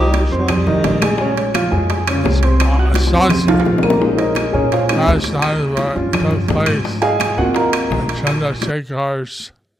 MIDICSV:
0, 0, Header, 1, 5, 480
1, 0, Start_track
1, 0, Key_signature, -5, "minor"
1, 0, Tempo, 353774
1, 1615, Time_signature, 4, 2, 24, 8
1, 11820, End_track
2, 0, Start_track
2, 0, Title_t, "Grand piano"
2, 0, Program_c, 0, 0
2, 0, Note_on_c, 0, 63, 75
2, 0, Note_on_c, 0, 75, 74
2, 0, Note_on_c, 0, 87, 74
2, 335, Note_off_c, 0, 63, 0
2, 340, Note_off_c, 0, 75, 0
2, 344, Note_off_c, 0, 87, 0
2, 420, Note_on_c, 0, 60, 74
2, 432, Note_on_c, 0, 72, 80
2, 432, Note_on_c, 0, 84, 73
2, 812, Note_off_c, 0, 60, 0
2, 818, Note_off_c, 0, 84, 0
2, 819, Note_off_c, 0, 72, 0
2, 904, Note_on_c, 0, 51, 82
2, 909, Note_on_c, 0, 63, 90
2, 914, Note_on_c, 0, 75, 84
2, 1293, Note_off_c, 0, 51, 0
2, 1296, Note_off_c, 0, 63, 0
2, 1299, Note_off_c, 0, 75, 0
2, 1386, Note_on_c, 0, 56, 69
2, 1391, Note_on_c, 0, 68, 75
2, 1393, Note_on_c, 0, 80, 78
2, 1578, Note_off_c, 0, 56, 0
2, 1581, Note_off_c, 0, 68, 0
2, 1582, Note_off_c, 0, 80, 0
2, 1635, Note_on_c, 0, 49, 82
2, 1635, Note_on_c, 0, 61, 86
2, 1638, Note_on_c, 0, 73, 79
2, 2019, Note_off_c, 0, 49, 0
2, 2019, Note_off_c, 0, 61, 0
2, 2021, Note_off_c, 0, 73, 0
2, 2096, Note_on_c, 0, 53, 72
2, 2100, Note_on_c, 0, 77, 72
2, 2102, Note_on_c, 0, 65, 74
2, 2291, Note_off_c, 0, 53, 0
2, 2293, Note_off_c, 0, 77, 0
2, 2294, Note_off_c, 0, 65, 0
2, 2328, Note_on_c, 0, 80, 73
2, 2331, Note_on_c, 0, 56, 73
2, 2337, Note_on_c, 0, 68, 72
2, 2722, Note_off_c, 0, 80, 0
2, 2724, Note_off_c, 0, 56, 0
2, 2728, Note_off_c, 0, 68, 0
2, 2823, Note_on_c, 0, 61, 85
2, 2829, Note_on_c, 0, 49, 90
2, 2830, Note_on_c, 0, 73, 86
2, 3211, Note_off_c, 0, 61, 0
2, 3214, Note_off_c, 0, 49, 0
2, 3215, Note_off_c, 0, 73, 0
2, 3295, Note_on_c, 0, 60, 79
2, 3304, Note_on_c, 0, 72, 74
2, 3311, Note_on_c, 0, 84, 72
2, 3685, Note_off_c, 0, 60, 0
2, 3691, Note_off_c, 0, 72, 0
2, 3695, Note_off_c, 0, 84, 0
2, 3789, Note_on_c, 0, 66, 79
2, 3790, Note_on_c, 0, 90, 73
2, 3791, Note_on_c, 0, 78, 74
2, 4173, Note_off_c, 0, 66, 0
2, 4174, Note_off_c, 0, 90, 0
2, 4175, Note_off_c, 0, 78, 0
2, 4261, Note_on_c, 0, 60, 70
2, 4261, Note_on_c, 0, 72, 68
2, 4267, Note_on_c, 0, 84, 78
2, 4649, Note_off_c, 0, 60, 0
2, 4649, Note_off_c, 0, 72, 0
2, 4652, Note_off_c, 0, 84, 0
2, 4717, Note_on_c, 0, 53, 85
2, 4722, Note_on_c, 0, 65, 83
2, 4726, Note_on_c, 0, 77, 77
2, 5114, Note_off_c, 0, 53, 0
2, 5118, Note_off_c, 0, 65, 0
2, 5120, Note_off_c, 0, 77, 0
2, 5192, Note_on_c, 0, 58, 77
2, 5195, Note_on_c, 0, 70, 76
2, 5209, Note_on_c, 0, 82, 69
2, 5395, Note_off_c, 0, 58, 0
2, 5397, Note_off_c, 0, 70, 0
2, 5405, Note_off_c, 0, 82, 0
2, 5416, Note_on_c, 0, 56, 55
2, 5422, Note_on_c, 0, 58, 49
2, 5430, Note_on_c, 0, 61, 52
2, 5430, Note_on_c, 0, 63, 54
2, 5647, Note_off_c, 0, 63, 0
2, 5661, Note_on_c, 0, 72, 53
2, 5666, Note_on_c, 0, 75, 75
2, 5667, Note_on_c, 0, 63, 59
2, 5670, Note_on_c, 0, 70, 57
2, 6120, Note_off_c, 0, 72, 0
2, 6122, Note_off_c, 0, 75, 0
2, 6123, Note_off_c, 0, 63, 0
2, 6124, Note_off_c, 0, 70, 0
2, 6134, Note_off_c, 0, 61, 0
2, 6148, Note_on_c, 0, 68, 62
2, 6149, Note_on_c, 0, 73, 71
2, 6154, Note_on_c, 0, 61, 66
2, 6157, Note_on_c, 0, 70, 61
2, 6390, Note_off_c, 0, 68, 0
2, 6391, Note_off_c, 0, 73, 0
2, 6393, Note_off_c, 0, 61, 0
2, 6395, Note_off_c, 0, 70, 0
2, 6412, Note_on_c, 0, 77, 62
2, 6415, Note_on_c, 0, 72, 53
2, 6416, Note_on_c, 0, 73, 48
2, 6417, Note_on_c, 0, 65, 52
2, 6628, Note_off_c, 0, 56, 0
2, 6648, Note_on_c, 0, 63, 52
2, 6649, Note_on_c, 0, 56, 45
2, 6649, Note_on_c, 0, 60, 44
2, 6649, Note_on_c, 0, 61, 42
2, 6856, Note_off_c, 0, 77, 0
2, 6858, Note_off_c, 0, 72, 0
2, 6859, Note_off_c, 0, 65, 0
2, 6859, Note_off_c, 0, 73, 0
2, 6864, Note_off_c, 0, 56, 0
2, 6864, Note_off_c, 0, 63, 0
2, 6865, Note_off_c, 0, 60, 0
2, 6865, Note_off_c, 0, 61, 0
2, 7302, Note_off_c, 0, 58, 0
2, 8065, Note_on_c, 0, 55, 50
2, 8072, Note_on_c, 0, 61, 52
2, 8083, Note_on_c, 0, 65, 61
2, 9226, Note_off_c, 0, 55, 0
2, 9230, Note_off_c, 0, 61, 0
2, 9235, Note_off_c, 0, 65, 0
2, 9521, Note_on_c, 0, 80, 97
2, 9527, Note_on_c, 0, 75, 70
2, 9528, Note_on_c, 0, 68, 82
2, 9528, Note_on_c, 0, 77, 74
2, 9974, Note_off_c, 0, 80, 0
2, 9978, Note_off_c, 0, 68, 0
2, 9978, Note_off_c, 0, 75, 0
2, 9978, Note_off_c, 0, 77, 0
2, 10000, Note_on_c, 0, 58, 55
2, 10008, Note_on_c, 0, 60, 50
2, 10012, Note_on_c, 0, 78, 89
2, 10018, Note_on_c, 0, 66, 73
2, 10022, Note_on_c, 0, 65, 56
2, 10247, Note_off_c, 0, 78, 0
2, 10250, Note_off_c, 0, 66, 0
2, 10255, Note_on_c, 0, 82, 71
2, 10259, Note_on_c, 0, 70, 61
2, 10261, Note_on_c, 0, 75, 61
2, 10267, Note_on_c, 0, 77, 60
2, 10693, Note_off_c, 0, 58, 0
2, 10698, Note_off_c, 0, 60, 0
2, 10703, Note_off_c, 0, 82, 0
2, 10705, Note_off_c, 0, 65, 0
2, 10706, Note_off_c, 0, 70, 0
2, 10706, Note_off_c, 0, 75, 0
2, 10710, Note_off_c, 0, 77, 0
2, 11820, End_track
3, 0, Start_track
3, 0, Title_t, "Tenor saxophone"
3, 0, Program_c, 1, 66
3, 0, Note_on_c, 1, 67, 100
3, 411, Note_off_c, 1, 67, 0
3, 11820, End_track
4, 0, Start_track
4, 0, Title_t, "Upright bass"
4, 0, Program_c, 2, 32
4, 0, Note_on_c, 2, 36, 87
4, 342, Note_off_c, 2, 36, 0
4, 426, Note_on_c, 2, 41, 90
4, 867, Note_off_c, 2, 41, 0
4, 906, Note_on_c, 2, 36, 70
4, 1124, Note_off_c, 2, 36, 0
4, 1134, Note_on_c, 2, 34, 87
4, 2253, Note_off_c, 2, 34, 0
4, 2330, Note_on_c, 2, 41, 96
4, 2998, Note_off_c, 2, 41, 0
4, 3043, Note_on_c, 2, 36, 92
4, 4166, Note_off_c, 2, 36, 0
4, 4241, Note_on_c, 2, 41, 85
4, 4690, Note_off_c, 2, 41, 0
4, 4717, Note_on_c, 2, 36, 71
4, 4945, Note_off_c, 2, 36, 0
4, 4962, Note_on_c, 2, 34, 83
4, 6086, Note_off_c, 2, 34, 0
4, 6158, Note_on_c, 2, 46, 88
4, 6832, Note_off_c, 2, 46, 0
4, 6880, Note_on_c, 2, 39, 86
4, 8008, Note_off_c, 2, 39, 0
4, 8085, Note_on_c, 2, 43, 90
4, 8758, Note_off_c, 2, 43, 0
4, 8804, Note_on_c, 2, 44, 89
4, 9933, Note_off_c, 2, 44, 0
4, 10007, Note_on_c, 2, 39, 92
4, 10683, Note_off_c, 2, 39, 0
4, 10715, Note_on_c, 2, 34, 93
4, 11820, Note_off_c, 2, 34, 0
4, 11820, End_track
5, 0, Start_track
5, 0, Title_t, "Drums"
5, 183, Note_on_c, 9, 60, 58
5, 184, Note_on_c, 9, 63, 89
5, 187, Note_on_c, 9, 65, 69
5, 319, Note_off_c, 9, 60, 0
5, 320, Note_off_c, 9, 63, 0
5, 323, Note_off_c, 9, 65, 0
5, 424, Note_on_c, 9, 60, 34
5, 432, Note_on_c, 9, 63, 34
5, 560, Note_off_c, 9, 60, 0
5, 568, Note_off_c, 9, 63, 0
5, 658, Note_on_c, 9, 65, 76
5, 659, Note_on_c, 9, 75, 58
5, 666, Note_on_c, 9, 60, 68
5, 679, Note_on_c, 9, 63, 35
5, 679, Note_on_c, 9, 64, 75
5, 793, Note_off_c, 9, 65, 0
5, 795, Note_off_c, 9, 75, 0
5, 802, Note_off_c, 9, 60, 0
5, 814, Note_off_c, 9, 63, 0
5, 814, Note_off_c, 9, 64, 0
5, 904, Note_on_c, 9, 60, 32
5, 906, Note_on_c, 9, 63, 32
5, 906, Note_on_c, 9, 64, 66
5, 1040, Note_off_c, 9, 60, 0
5, 1042, Note_off_c, 9, 63, 0
5, 1042, Note_off_c, 9, 64, 0
5, 1141, Note_on_c, 9, 60, 60
5, 1141, Note_on_c, 9, 61, 79
5, 1142, Note_on_c, 9, 65, 68
5, 1144, Note_on_c, 9, 63, 77
5, 1276, Note_off_c, 9, 60, 0
5, 1276, Note_off_c, 9, 61, 0
5, 1278, Note_off_c, 9, 65, 0
5, 1280, Note_off_c, 9, 63, 0
5, 1379, Note_on_c, 9, 63, 80
5, 1379, Note_on_c, 9, 75, 65
5, 1385, Note_on_c, 9, 65, 90
5, 1515, Note_off_c, 9, 63, 0
5, 1515, Note_off_c, 9, 75, 0
5, 1521, Note_off_c, 9, 65, 0
5, 1603, Note_on_c, 9, 60, 67
5, 1623, Note_on_c, 9, 63, 33
5, 1739, Note_off_c, 9, 60, 0
5, 1759, Note_off_c, 9, 63, 0
5, 1859, Note_on_c, 9, 63, 29
5, 1861, Note_on_c, 9, 60, 33
5, 1865, Note_on_c, 9, 65, 61
5, 1995, Note_off_c, 9, 63, 0
5, 1997, Note_off_c, 9, 60, 0
5, 2000, Note_off_c, 9, 65, 0
5, 2096, Note_on_c, 9, 63, 89
5, 2096, Note_on_c, 9, 75, 63
5, 2100, Note_on_c, 9, 60, 56
5, 2101, Note_on_c, 9, 65, 92
5, 2231, Note_off_c, 9, 75, 0
5, 2232, Note_off_c, 9, 63, 0
5, 2235, Note_off_c, 9, 60, 0
5, 2237, Note_off_c, 9, 65, 0
5, 2332, Note_on_c, 9, 60, 36
5, 2468, Note_off_c, 9, 60, 0
5, 2574, Note_on_c, 9, 65, 65
5, 2580, Note_on_c, 9, 63, 34
5, 2582, Note_on_c, 9, 60, 66
5, 2710, Note_off_c, 9, 65, 0
5, 2716, Note_off_c, 9, 63, 0
5, 2718, Note_off_c, 9, 60, 0
5, 2805, Note_on_c, 9, 63, 35
5, 2815, Note_on_c, 9, 65, 96
5, 2815, Note_on_c, 9, 75, 65
5, 2818, Note_on_c, 9, 60, 32
5, 2941, Note_off_c, 9, 63, 0
5, 2951, Note_off_c, 9, 65, 0
5, 2951, Note_off_c, 9, 75, 0
5, 2954, Note_off_c, 9, 60, 0
5, 3036, Note_on_c, 9, 63, 78
5, 3056, Note_on_c, 9, 66, 64
5, 3062, Note_on_c, 9, 60, 67
5, 3062, Note_on_c, 9, 61, 86
5, 3171, Note_off_c, 9, 63, 0
5, 3192, Note_off_c, 9, 66, 0
5, 3198, Note_off_c, 9, 60, 0
5, 3198, Note_off_c, 9, 61, 0
5, 3293, Note_on_c, 9, 63, 30
5, 3293, Note_on_c, 9, 65, 66
5, 3429, Note_off_c, 9, 63, 0
5, 3429, Note_off_c, 9, 65, 0
5, 3528, Note_on_c, 9, 63, 31
5, 3528, Note_on_c, 9, 65, 93
5, 3528, Note_on_c, 9, 75, 60
5, 3546, Note_on_c, 9, 60, 69
5, 3664, Note_off_c, 9, 63, 0
5, 3664, Note_off_c, 9, 65, 0
5, 3664, Note_off_c, 9, 75, 0
5, 3682, Note_off_c, 9, 60, 0
5, 3761, Note_on_c, 9, 63, 34
5, 3779, Note_on_c, 9, 60, 35
5, 3896, Note_off_c, 9, 63, 0
5, 3914, Note_off_c, 9, 60, 0
5, 3989, Note_on_c, 9, 63, 99
5, 4007, Note_on_c, 9, 65, 68
5, 4013, Note_on_c, 9, 60, 89
5, 4125, Note_off_c, 9, 63, 0
5, 4142, Note_off_c, 9, 65, 0
5, 4149, Note_off_c, 9, 60, 0
5, 4169, Note_on_c, 9, 60, 70
5, 4233, Note_on_c, 9, 63, 32
5, 4304, Note_off_c, 9, 60, 0
5, 4369, Note_off_c, 9, 63, 0
5, 4469, Note_on_c, 9, 63, 35
5, 4469, Note_on_c, 9, 64, 80
5, 4472, Note_on_c, 9, 75, 59
5, 4482, Note_on_c, 9, 65, 76
5, 4486, Note_on_c, 9, 61, 94
5, 4604, Note_off_c, 9, 63, 0
5, 4604, Note_off_c, 9, 64, 0
5, 4608, Note_off_c, 9, 75, 0
5, 4617, Note_off_c, 9, 65, 0
5, 4622, Note_off_c, 9, 61, 0
5, 4708, Note_on_c, 9, 63, 31
5, 4708, Note_on_c, 9, 64, 71
5, 4725, Note_on_c, 9, 65, 86
5, 4803, Note_on_c, 9, 61, 69
5, 4844, Note_off_c, 9, 63, 0
5, 4844, Note_off_c, 9, 64, 0
5, 4861, Note_off_c, 9, 65, 0
5, 4880, Note_on_c, 9, 65, 73
5, 4939, Note_off_c, 9, 61, 0
5, 4957, Note_on_c, 9, 63, 76
5, 4969, Note_on_c, 9, 61, 78
5, 5016, Note_off_c, 9, 65, 0
5, 5093, Note_off_c, 9, 63, 0
5, 5105, Note_off_c, 9, 61, 0
5, 5133, Note_on_c, 9, 61, 96
5, 5195, Note_on_c, 9, 66, 72
5, 5197, Note_on_c, 9, 63, 82
5, 5197, Note_on_c, 9, 75, 62
5, 5268, Note_off_c, 9, 61, 0
5, 5294, Note_on_c, 9, 61, 96
5, 5331, Note_off_c, 9, 66, 0
5, 5333, Note_off_c, 9, 63, 0
5, 5333, Note_off_c, 9, 75, 0
5, 5430, Note_off_c, 9, 61, 0
5, 5433, Note_on_c, 9, 63, 29
5, 5449, Note_on_c, 9, 60, 62
5, 5569, Note_off_c, 9, 63, 0
5, 5585, Note_off_c, 9, 60, 0
5, 5678, Note_on_c, 9, 65, 58
5, 5679, Note_on_c, 9, 63, 29
5, 5705, Note_on_c, 9, 60, 32
5, 5814, Note_off_c, 9, 65, 0
5, 5815, Note_off_c, 9, 63, 0
5, 5841, Note_off_c, 9, 60, 0
5, 5903, Note_on_c, 9, 63, 96
5, 5919, Note_on_c, 9, 65, 83
5, 5923, Note_on_c, 9, 75, 63
5, 5935, Note_on_c, 9, 60, 57
5, 6039, Note_off_c, 9, 63, 0
5, 6054, Note_off_c, 9, 65, 0
5, 6059, Note_off_c, 9, 75, 0
5, 6071, Note_off_c, 9, 60, 0
5, 6153, Note_on_c, 9, 63, 32
5, 6172, Note_on_c, 9, 60, 34
5, 6289, Note_off_c, 9, 63, 0
5, 6307, Note_off_c, 9, 60, 0
5, 6394, Note_on_c, 9, 63, 34
5, 6404, Note_on_c, 9, 65, 60
5, 6427, Note_on_c, 9, 60, 59
5, 6530, Note_off_c, 9, 63, 0
5, 6540, Note_off_c, 9, 65, 0
5, 6563, Note_off_c, 9, 60, 0
5, 6638, Note_on_c, 9, 65, 90
5, 6639, Note_on_c, 9, 63, 31
5, 6639, Note_on_c, 9, 75, 62
5, 6659, Note_on_c, 9, 60, 35
5, 6774, Note_off_c, 9, 65, 0
5, 6775, Note_off_c, 9, 63, 0
5, 6775, Note_off_c, 9, 75, 0
5, 6794, Note_off_c, 9, 60, 0
5, 6872, Note_on_c, 9, 63, 81
5, 6901, Note_on_c, 9, 60, 63
5, 6901, Note_on_c, 9, 61, 76
5, 7008, Note_off_c, 9, 63, 0
5, 7036, Note_off_c, 9, 60, 0
5, 7036, Note_off_c, 9, 61, 0
5, 7109, Note_on_c, 9, 65, 61
5, 7126, Note_on_c, 9, 63, 29
5, 7245, Note_off_c, 9, 65, 0
5, 7262, Note_off_c, 9, 63, 0
5, 7358, Note_on_c, 9, 65, 85
5, 7359, Note_on_c, 9, 63, 31
5, 7359, Note_on_c, 9, 75, 64
5, 7384, Note_on_c, 9, 60, 64
5, 7494, Note_off_c, 9, 65, 0
5, 7495, Note_off_c, 9, 63, 0
5, 7495, Note_off_c, 9, 75, 0
5, 7520, Note_off_c, 9, 60, 0
5, 7597, Note_on_c, 9, 63, 29
5, 7615, Note_on_c, 9, 60, 30
5, 7732, Note_off_c, 9, 63, 0
5, 7751, Note_off_c, 9, 60, 0
5, 7828, Note_on_c, 9, 65, 66
5, 7836, Note_on_c, 9, 63, 88
5, 7855, Note_on_c, 9, 60, 51
5, 7964, Note_off_c, 9, 65, 0
5, 7972, Note_off_c, 9, 63, 0
5, 7991, Note_off_c, 9, 60, 0
5, 8076, Note_on_c, 9, 63, 34
5, 8102, Note_on_c, 9, 60, 34
5, 8211, Note_off_c, 9, 63, 0
5, 8238, Note_off_c, 9, 60, 0
5, 8321, Note_on_c, 9, 63, 33
5, 8321, Note_on_c, 9, 64, 77
5, 8321, Note_on_c, 9, 65, 82
5, 8334, Note_on_c, 9, 75, 59
5, 8337, Note_on_c, 9, 60, 64
5, 8456, Note_off_c, 9, 65, 0
5, 8457, Note_off_c, 9, 63, 0
5, 8457, Note_off_c, 9, 64, 0
5, 8470, Note_off_c, 9, 75, 0
5, 8473, Note_off_c, 9, 60, 0
5, 8557, Note_on_c, 9, 63, 30
5, 8557, Note_on_c, 9, 64, 72
5, 8589, Note_on_c, 9, 60, 30
5, 8692, Note_off_c, 9, 63, 0
5, 8692, Note_off_c, 9, 64, 0
5, 8725, Note_off_c, 9, 60, 0
5, 8796, Note_on_c, 9, 63, 84
5, 8798, Note_on_c, 9, 65, 57
5, 8798, Note_on_c, 9, 66, 63
5, 8824, Note_on_c, 9, 60, 63
5, 8824, Note_on_c, 9, 61, 76
5, 8932, Note_off_c, 9, 63, 0
5, 8934, Note_off_c, 9, 65, 0
5, 8934, Note_off_c, 9, 66, 0
5, 8959, Note_off_c, 9, 60, 0
5, 8959, Note_off_c, 9, 61, 0
5, 9041, Note_on_c, 9, 65, 87
5, 9050, Note_on_c, 9, 75, 63
5, 9052, Note_on_c, 9, 63, 77
5, 9176, Note_off_c, 9, 65, 0
5, 9185, Note_off_c, 9, 75, 0
5, 9188, Note_off_c, 9, 63, 0
5, 9294, Note_on_c, 9, 63, 30
5, 9295, Note_on_c, 9, 60, 64
5, 9430, Note_off_c, 9, 60, 0
5, 9430, Note_off_c, 9, 63, 0
5, 9523, Note_on_c, 9, 65, 63
5, 9528, Note_on_c, 9, 60, 35
5, 9659, Note_off_c, 9, 65, 0
5, 9663, Note_off_c, 9, 60, 0
5, 9767, Note_on_c, 9, 60, 52
5, 9768, Note_on_c, 9, 63, 94
5, 9772, Note_on_c, 9, 75, 64
5, 9780, Note_on_c, 9, 65, 88
5, 9903, Note_off_c, 9, 60, 0
5, 9903, Note_off_c, 9, 63, 0
5, 9908, Note_off_c, 9, 75, 0
5, 9916, Note_off_c, 9, 65, 0
5, 10006, Note_on_c, 9, 63, 35
5, 10008, Note_on_c, 9, 60, 35
5, 10142, Note_off_c, 9, 63, 0
5, 10143, Note_off_c, 9, 60, 0
5, 10237, Note_on_c, 9, 60, 64
5, 10250, Note_on_c, 9, 63, 33
5, 10256, Note_on_c, 9, 65, 60
5, 10373, Note_off_c, 9, 60, 0
5, 10386, Note_off_c, 9, 63, 0
5, 10391, Note_off_c, 9, 65, 0
5, 10490, Note_on_c, 9, 65, 97
5, 10490, Note_on_c, 9, 75, 62
5, 10492, Note_on_c, 9, 63, 33
5, 10498, Note_on_c, 9, 60, 34
5, 10625, Note_off_c, 9, 65, 0
5, 10626, Note_off_c, 9, 75, 0
5, 10628, Note_off_c, 9, 63, 0
5, 10634, Note_off_c, 9, 60, 0
5, 10725, Note_on_c, 9, 63, 72
5, 10743, Note_on_c, 9, 60, 69
5, 10743, Note_on_c, 9, 61, 77
5, 10861, Note_off_c, 9, 63, 0
5, 10879, Note_off_c, 9, 60, 0
5, 10879, Note_off_c, 9, 61, 0
5, 10968, Note_on_c, 9, 63, 31
5, 10978, Note_on_c, 9, 65, 69
5, 11104, Note_off_c, 9, 63, 0
5, 11114, Note_off_c, 9, 65, 0
5, 11217, Note_on_c, 9, 75, 63
5, 11218, Note_on_c, 9, 65, 87
5, 11221, Note_on_c, 9, 63, 32
5, 11225, Note_on_c, 9, 60, 71
5, 11352, Note_off_c, 9, 75, 0
5, 11354, Note_off_c, 9, 65, 0
5, 11356, Note_off_c, 9, 63, 0
5, 11360, Note_off_c, 9, 60, 0
5, 11455, Note_on_c, 9, 63, 30
5, 11463, Note_on_c, 9, 60, 32
5, 11590, Note_off_c, 9, 63, 0
5, 11598, Note_off_c, 9, 60, 0
5, 11689, Note_on_c, 9, 63, 83
5, 11693, Note_on_c, 9, 65, 64
5, 11706, Note_on_c, 9, 60, 53
5, 11820, Note_off_c, 9, 60, 0
5, 11820, Note_off_c, 9, 63, 0
5, 11820, Note_off_c, 9, 65, 0
5, 11820, End_track
0, 0, End_of_file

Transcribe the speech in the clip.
স্বরে Thus, uh, such pastimes were, took place in Chandrasekhar's